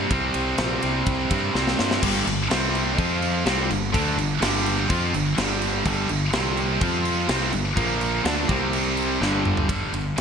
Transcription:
0.00 0.12 G3 medium
0.00 0.11 C4 medium
0.10 0.30 C2 medium
0.10 0.81 C3 medium
0.10 0.82 G3 loud
0.10 0.81 C4 loud
0.10 kick loud
0.10 ride medium
0.34 0.54 C2 medium
0.34 ride medium
0.58 0.78 A#1 loud
0.58 snare loud
0.58 ride loud
0.82 1.02 C2 medium
0.82 1.52 C3 medium
0.82 1.54 G3 medium
0.82 1.53 C4 medium
0.82 ride medium
1.06 1.26 C2 medium
1.06 kick loud
1.06 ride medium
1.30 1.50 G2 medium
1.30 1.54 C3 medium
1.30 1.54 G3 medium
1.30 1.53 C4 medium
1.30 kick medium
1.30 ride medium
1.54 1.74 C2 medium
1.54 2.01 C3 medium
1.54 2.02 G3 medium
1.54 2.03 C4 medium
1.54 snare medium
1.67 snare medium
1.79 1.98 G2 medium
1.79 snare medium
1.91 snare medium
2.02 2.25 G1 medium
2.02 2.25 G2 loud
2.02 2.26 D3 loud
2.02 2.26 G3 loud
2.02 kick medium
2.02 crash loud
2.02 crash medium
2.26 2.49 G1 medium
2.26 2.46 G2 medium
2.26 2.46 D3 medium
2.26 crash medium
2.50 2.95 C2 medium
2.50 2.98 C3 medium
2.50 2.98 G3 loud
2.50 2.98 C4 loud
2.50 snare loud
2.50 crash medium
2.75 crash medium
2.98 3.43 F2 medium
2.98 3.45 F3 medium
2.98 3.45 C4 medium
2.98 3.46 F4 loud
2.98 kick loud
2.98 crash medium
3.22 crash medium
3.46 3.68 C2 loud
3.46 3.69 C3 loud
3.46 3.69 G3 loud
3.46 3.70 C4 loud
3.46 snare loud
3.46 crash medium
3.69 3.92 G1 medium
3.69 3.89 G2 medium
3.69 3.89 D3 medium
3.69 crash medium
3.92 4.17 D2 medium
3.92 4.16 D3 loud
3.92 4.17 A3 loud
3.92 4.17 D4 loud
3.92 kick medium
3.92 crash medium
4.18 4.40 G1 medium
4.18 4.37 G2 medium
4.18 4.37 D3 medium
4.18 crash medium
4.41 4.86 G1 loud
4.41 4.88 G2 loud
4.41 4.89 D3 medium
4.41 4.89 G3 loud
4.41 snare loud
4.41 crash medium
4.66 crash medium
4.89 5.12 F2 medium
4.89 5.13 F3 medium
4.89 5.13 C4 loud
4.89 5.13 F4 loud
4.89 kick loud
4.89 crash medium
5.14 5.36 G1 medium
5.14 5.33 G2 medium
5.14 5.33 D3 medium
5.14 crash medium
5.38 5.82 G1 medium
5.38 5.85 G2 medium
5.38 5.85 D3 loud
5.38 5.85 G3 loud
5.38 snare loud
5.38 crash medium
5.62 crash medium
5.85 6.08 G1 medium
5.85 6.09 G2 loud
5.85 6.09 D3 loud
5.85 6.09 G3 loud
5.85 kick loud
5.85 crash medium
6.09 6.32 G1 medium
6.09 6.29 G2 medium
6.09 6.29 D3 medium
6.09 crash medium
6.33 6.78 C2 medium
6.33 6.80 C3 medium
6.33 6.80 G3 loud
6.33 6.81 C4 loud
6.33 snare loud
6.33 crash medium
6.57 crash medium
6.81 7.26 F2 medium
6.81 7.28 F3 loud
6.81 7.28 C4 medium
6.81 7.28 F4 loud
6.81 kick loud
6.81 crash medium
7.05 crash medium
7.28 7.51 C2 medium
7.28 7.52 C3 medium
7.28 7.52 G3 loud
7.28 7.52 C4 loud
7.28 snare loud
7.28 crash medium
7.52 7.75 G1 medium
7.52 7.71 G2 medium
7.52 7.72 D3 medium
7.52 crash medium
7.76 8.22 A#1 medium
7.76 8.23 A#2 loud
7.76 8.24 F3 loud
7.76 8.24 A#3 loud
7.76 kick loud
7.76 crash medium
8.01 crash medium
8.23 8.47 D2 medium
8.23 8.47 D3 medium
8.23 8.48 A3 medium
8.23 8.48 D4 loud
8.23 snare loud
8.23 crash medium
8.48 9.17 C2 medium
8.48 9.20 C3 medium
8.48 9.20 G3 medium
8.48 9.20 C4 loud
8.48 kick loud
8.48 crash medium
8.73 crash medium
8.97 crash medium
9.20 9.66 G1 loud
9.20 9.67 G2 medium
9.20 9.67 D3 loud
9.20 9.68 G3 medium
9.20 snare medium
9.45 mid tom loud
9.57 floor tom loud
9.68 9.87 G1 medium
9.68 9.91 G2 medium
9.68 9.91 D3 medium
9.68 9.92 G3 medium
9.68 kick loud
9.68 ride medium
9.93 10.11 G1 medium
9.93 10.15 G2 medium
9.93 10.15 D3 medium
9.93 ride medium
10.17 10.20 G1 medium
10.17 10.20 G2 medium

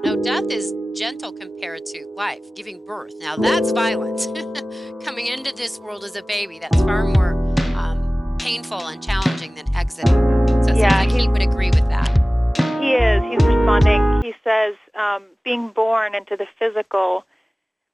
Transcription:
0.03 3.34 G#3 medium
0.03 3.35 D#4 medium
0.08 3.36 F#4 medium
0.08 3.37 A#4 soft
0.12 3.39 B4 medium
3.37 6.68 A3 medium
3.37 6.69 E4 medium
3.42 6.70 G4 medium
3.42 6.71 B4 medium
3.46 6.72 C5 medium
6.71 8.19 E1 loud
6.71 10.01 E3 medium
6.71 10.02 B3 soft
6.71 kick loud
6.71 closed hi-hat medium
6.75 10.03 D4 soft
6.75 10.05 F#4 medium
6.80 10.06 G4 medium
7.15 kick medium
7.57 snare loud
7.57 closed hi-hat medium
8.24 8.38 D1 medium
8.40 closed hi-hat medium
8.80 closed hi-hat soft
9.07 9.21 E1 medium
9.22 snare loud
9.22 closed hi-hat medium
9.65 9.86 F#1 medium
10.02 13.34 A#2 medium
10.02 13.35 F3 medium
10.02 kick medium
10.02 closed hi-hat medium
10.07 11.52 A#1 medium
10.07 13.36 C4 medium
10.07 13.37 C#4 medium
10.11 13.38 G#4 medium
10.48 closed hi-hat soft
10.90 snare loud
10.90 closed hi-hat medium
11.57 12.18 G#1 medium
11.73 kick medium
11.73 closed hi-hat medium
12.02 snare soft
12.16 12.50 A#1 medium
12.16 kick medium
12.55 12.96 D#4 medium
12.55 snare loud
12.55 closed hi-hat medium
12.99 13.19 A#1 medium
12.99 13.36 F4 medium
13.35 14.22 G#3 medium
13.35 13.41 A4 medium
13.39 14.22 G#1 loud
13.39 14.22 D#4 medium
13.39 14.22 F#4 medium
13.39 13.81 A#4 loud
13.39 kick loud
13.39 closed hi-hat medium
13.43 14.22 B3 medium
13.43 14.22 A#4 medium
13.81 14.18 G#4 loud
13.81 kick medium
13.81 shaker soft
14.18 14.22 G#4 medium

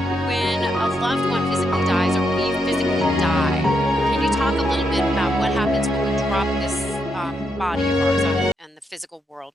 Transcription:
0.00 2.98 F#1 medium
0.00 1.70 F#2 medium
0.00 2.97 F#2 medium
0.00 3.62 F#3 medium
0.00 0.20 C#4 soft
0.00 3.62 C#4 medium
0.00 0.38 F#4 medium
0.00 0.38 C#5 medium
0.00 0.71 A#5 medium
0.00 0.79 A#5 medium
0.09 0.42 D#4 medium
0.09 0.36 F#4 medium
0.27 0.53 C#4 medium
0.41 0.70 F#3 medium
0.41 1.08 C#4 medium
0.41 1.06 A#4 medium
0.41 0.75 D#5 medium
0.61 0.86 F#4 medium
0.75 0.92 E4 soft
0.75 1.09 C#5 medium
0.75 1.68 D#6 loud
0.75 1.75 D#6 medium
0.92 1.18 F#4 medium
1.08 2.36 A#3 medium
1.08 1.35 C#4 medium
1.08 1.40 G#4 medium
1.08 1.72 C#5 medium
1.25 1.50 F#3 medium
1.40 1.67 C#4 medium
1.40 1.72 F#4 medium
1.58 1.83 F#4 medium
1.72 2.98 F#2 medium
1.72 2.04 A#4 medium
1.72 3.66 D#5 medium
1.72 2.98 C#6 medium
1.72 2.75 C#6 medium
1.90 2.15 C#4 medium
2.05 2.31 F#4 medium
2.05 3.01 A#4 medium
2.23 2.48 C#4 medium
2.37 2.64 F#3 medium
2.37 2.69 A#3 medium
2.54 2.80 F#4 medium
2.70 3.02 B3 medium
2.70 2.86 E4 medium
2.85 3.11 F#4 medium
3.01 3.64 D#2 medium
3.01 3.65 D#2 medium
3.01 3.27 C#4 medium
3.01 3.65 C#4 medium
3.01 3.34 G#4 medium
3.01 3.31 A#5 medium
3.01 3.32 A#5 medium
3.18 3.43 F#3 medium
3.33 3.59 C#4 medium
3.33 3.66 F#4 medium
3.49 3.65 F#4 medium
3.64 5.62 C#2 medium
3.64 7.54 C#2 medium
3.64 7.37 G#3 medium
3.64 3.98 C#4 medium
3.64 7.37 C#4 medium
3.64 4.98 A#4 medium
3.64 4.30 C#5 medium
3.64 4.59 A#5 loud
3.64 4.67 A#5 loud
3.80 4.07 C#4 medium
3.98 4.31 D#4 medium
3.98 4.24 G#4 medium
4.14 4.41 C#4 medium
4.31 4.58 G#3 medium
4.31 5.67 E4 medium
4.31 4.63 C#5 medium
4.47 4.74 G#4 medium
4.64 4.82 F#4 soft
4.64 5.64 C#5 medium
4.64 4.96 G#5 medium
4.64 5.00 G#5 medium
4.81 5.08 G#4 medium
4.97 5.25 E4 medium
4.97 5.32 G#4 medium
4.97 5.62 F#5 medium
4.97 5.65 F#5 medium
5.14 5.42 C#4 medium
5.31 5.59 G#3 soft
5.31 5.67 F#4 medium
5.49 5.77 G#4 soft
5.66 7.70 C#2 medium
5.66 7.50 C#4 medium
5.66 7.54 G#4 medium
5.66 7.01 E5 medium
5.66 7.02 E5 medium
5.66 7.50 E5 medium
5.84 6.12 C#4 soft
6.01 6.29 G#4 medium
6.19 6.47 C#4 soft
6.36 6.64 G#3 soft
6.54 6.81 G#4 soft
6.71 6.88 F#4 soft
6.89 7.16 G#4 soft
7.06 7.33 E4 soft
7.23 7.51 C#4 soft
7.40 7.67 G#3 soft
7.56 7.74 G#4 soft
7.73 8.52 F#1 medium
7.73 8.52 F#2 medium
7.73 7.89 G#3 medium
7.73 8.36 C#4 medium
7.73 8.52 F#4 medium
7.73 8.43 A#4 medium
7.73 8.38 C#5 loud
7.93 8.08 A#3 medium
7.97 8.32 C#3 soft
8.10 8.25 G#3 medium
8.17 8.52 G#3 medium
8.26 8.41 A#3 medium
8.40 8.52 G#3 medium
8.40 8.52 A#3 medium
8.40 8.52 F#4 medium
8.40 8.52 A#4 medium
8.40 8.52 C#5 medium
8.40 8.52 F#5 loud

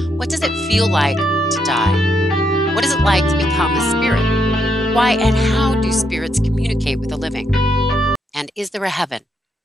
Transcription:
0.00 0.70 E2 medium
0.00 4.08 E3 medium
0.00 4.08 D4 medium
0.00 4.07 E4 medium
0.00 4.07 G4 medium
0.43 1.13 E5 medium
0.73 1.82 G2 medium
1.19 1.51 D5 medium
1.57 1.90 B4 medium
1.86 2.95 F#2 medium
1.93 2.26 A4 medium
2.31 2.64 G4 medium
2.67 3.01 E4 medium
2.99 4.08 D2 medium
3.06 3.39 D4 medium
3.42 3.76 B3 medium
3.79 4.13 A#3 medium
4.11 5.21 A1 medium
4.11 8.15 A3 medium
4.11 8.15 C4 medium
4.11 8.15 G4 medium
4.11 8.15 B4 medium
4.17 4.51 A3 medium
4.54 5.98 A3 medium
5.25 6.34 C2 medium
6.37 7.46 A1 medium
7.49 8.15 G1 medium
7.54 7.88 B4 loud
7.90 8.15 D5 medium

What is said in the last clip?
What does it feel like to die? What is it like to become a spirit? Why and how do spirits communicate with the living? And is there a heaven?